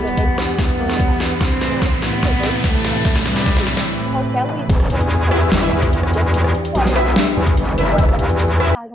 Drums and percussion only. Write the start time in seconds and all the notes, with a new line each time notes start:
0.07 closed hi-hat
0.17 kick, closed hi-hat
0.38 cross-stick, snare
0.59 kick, snare, closed hi-hat
0.90 snare, closed hi-hat
1.00 kick, closed hi-hat
1.20 snare, closed hi-hat
1.41 kick, snare, closed hi-hat
1.61 snare, closed hi-hat
1.72 closed hi-hat
1.82 kick, snare, closed hi-hat
2.02 snare
2.23 kick, snare, closed hi-hat
2.43 snare
2.54 closed hi-hat
2.64 kick, snare, closed hi-hat
2.85 snare, closed hi-hat
3.05 kick, snare, closed hi-hat
3.16 snare
3.26 snare, closed hi-hat
3.36 snare, closed hi-hat
3.46 kick, snare, closed hi-hat
3.57 snare
3.67 snare
3.77 snare
4.49 high tom
4.59 mid tom
4.70 kick, closed hi-hat, crash
4.80 cross-stick
4.90 closed hi-hat
5.00 closed hi-hat
5.11 closed hi-hat
5.31 cross-stick
5.52 snare, closed hi-hat
5.83 kick, cross-stick, closed hi-hat
5.93 closed hi-hat
6.03 cross-stick
6.13 closed hi-hat
6.34 closed hi-hat
6.44 cross-stick
6.55 closed hi-hat
6.65 closed hi-hat
6.75 closed hi-hat
6.86 snare
6.96 cross-stick
7.16 snare, closed hi-hat
7.47 kick, closed hi-hat
7.57 closed hi-hat
7.78 closed hi-hat
7.98 kick, closed hi-hat
8.09 cross-stick
8.19 closed hi-hat
8.29 closed hi-hat
8.39 closed hi-hat
8.60 cross-stick